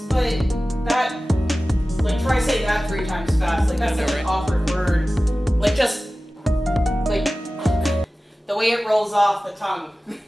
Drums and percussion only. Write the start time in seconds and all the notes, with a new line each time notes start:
0.11 kick, closed hi-hat
0.30 closed hi-hat
0.40 kick
0.50 closed hi-hat
0.70 closed hi-hat
0.90 snare, closed hi-hat
1.09 closed hi-hat
1.30 kick, closed hi-hat
1.50 snare, closed hi-hat
1.70 kick, closed hi-hat
1.89 open hi-hat
1.99 kick
2.09 closed hi-hat
2.29 kick, closed hi-hat
2.49 snare, closed hi-hat
2.68 closed hi-hat
2.89 closed hi-hat
2.99 cross-stick
3.09 closed hi-hat
3.28 kick, closed hi-hat
3.48 closed hi-hat
3.58 kick
3.68 closed hi-hat
3.88 closed hi-hat
4.08 snare, closed hi-hat
4.27 closed hi-hat
4.48 kick, closed hi-hat
4.68 snare, closed hi-hat
4.87 kick, closed hi-hat
5.07 open hi-hat
5.17 kick
5.27 closed hi-hat
5.47 kick, closed hi-hat
5.67 kick, snare
6.46 kick, closed hi-hat
6.66 closed hi-hat
6.76 kick
6.86 closed hi-hat
7.06 closed hi-hat
7.26 snare, closed hi-hat
7.45 closed hi-hat
7.65 kick, closed hi-hat
7.85 snare, closed hi-hat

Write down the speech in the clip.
But that like try saying that three times fast. Like that's such right? an awkward word. Like just like the way it rolls off the tongue.